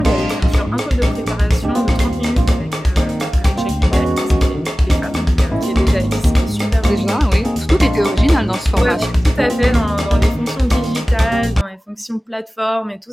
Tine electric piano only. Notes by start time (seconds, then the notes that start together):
0.04 G#3 C4 D4 F4
0.42 G#3 C4 D4 F4
0.68 F4
1.01 G#3 C4 D4 G4
1.25 D4 F4
1.63 G#3 C4 D4 G4
1.74 G3 A#3 C4 F4
2.36 G3 A#3 C4 F4
2.60 C4 D4
2.96 G3 A#3 C4 D#4
3.20 C4 D#4 F5
3.44 G5
3.56 G3 A#3 C4 F4
3.68 C4 G4
3.91 G#3 B3 C#4 F#4
4.29 G#3 B3 C#4 F#4
4.54 C#4 F#4
4.89 G#3 B3 C#4 D#4
5.14 C#4 F#4
5.50 G#3 B3 C#4 E4
5.62 A#3 C4 D#4 F4
6.24 A#3 C4 D#4 G4
6.48 D#4 G4
6.83 A#3 C4 D#4 F4
7.44 A#3 C4 D#4 G#4
7.55 D#4 F4
7.80 G#3 C4 D4 F4
8.17 G#3 C4 D4 F4
8.42 D4 G4
8.77 G#3 C4 D4 F4
9.01 D4 F4
9.38 G#3 C4 D4 G#4
9.48 G3 A#3 C4 F4
10.10 G3 A#3 C4 D#4
10.35 C4 D4
10.70 G3 A#3 C4 F4
10.95 C4 F4
11.31 G3 A#3 C4 G4
11.43 C4 G4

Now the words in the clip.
Il y a eu bien sûr un call de préparation de 30 minutes avec, avec chacune d'elles. C'était des femmes, donc ce qui est déjà ce qui est super. Déjà, oui. Tout était original dans ce format. tout à fait, dans, dans, les fonctions digitales, dans les fonctions plateforme et tout.